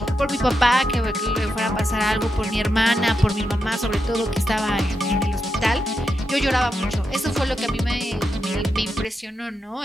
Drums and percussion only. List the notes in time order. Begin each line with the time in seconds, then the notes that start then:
0.08 kick, closed hi-hat
0.18 closed hi-hat
0.29 open hi-hat
0.40 closed hi-hat
0.51 kick, snare, closed hi-hat
0.61 closed hi-hat
0.72 open hi-hat
0.83 closed hi-hat
0.93 kick, closed hi-hat
1.04 closed hi-hat
1.15 open hi-hat
1.26 closed hi-hat
1.36 kick, snare, closed hi-hat
1.47 closed hi-hat
1.58 open hi-hat
1.68 closed hi-hat
1.79 kick, closed hi-hat
1.90 closed hi-hat
2.01 open hi-hat
2.11 closed hi-hat
2.22 kick, snare, closed hi-hat
2.33 closed hi-hat
2.43 open hi-hat
2.54 closed hi-hat
2.65 kick, closed hi-hat
2.76 closed hi-hat
2.86 open hi-hat
2.97 snare, closed hi-hat
3.08 kick, snare, closed hi-hat
3.18 closed hi-hat
3.29 open hi-hat
3.40 closed hi-hat
3.51 kick, closed hi-hat
3.61 closed hi-hat, high woodblock
3.72 open hi-hat
3.83 closed hi-hat
3.93 kick, snare, closed hi-hat, high woodblock
4.04 closed hi-hat
4.15 open hi-hat, high woodblock
4.26 closed hi-hat
4.36 kick, closed hi-hat
4.47 closed hi-hat, high woodblock
4.58 open hi-hat
4.68 closed hi-hat, high woodblock
4.79 kick, snare, closed hi-hat
4.90 closed hi-hat
5.01 open hi-hat, high woodblock
5.11 closed hi-hat
5.22 kick, closed hi-hat, high woodblock
5.33 closed hi-hat
5.43 open hi-hat
5.54 closed hi-hat, high woodblock
5.65 kick, snare, closed hi-hat
5.76 closed hi-hat, high woodblock
5.86 open hi-hat
5.97 closed hi-hat
6.08 kick, closed hi-hat, high woodblock
6.18 closed hi-hat
6.29 open hi-hat, high woodblock
6.40 snare, closed hi-hat
6.51 kick, snare, closed hi-hat
6.61 closed hi-hat, high woodblock
6.72 open hi-hat
6.83 closed hi-hat, high woodblock
6.93 kick, closed hi-hat
7.04 closed hi-hat
7.15 open hi-hat, high woodblock
7.26 closed hi-hat
7.36 kick, snare, closed hi-hat, high woodblock
7.47 closed hi-hat
7.58 open hi-hat
7.68 closed hi-hat, high woodblock
7.79 kick, closed hi-hat
7.90 closed hi-hat, high woodblock
8.01 open hi-hat
8.11 closed hi-hat
8.22 kick, snare, closed hi-hat, high woodblock
8.33 closed hi-hat
8.43 open hi-hat, high woodblock
8.54 closed hi-hat
8.65 kick, closed hi-hat
8.76 closed hi-hat, high woodblock
8.86 open hi-hat
8.97 closed hi-hat, high woodblock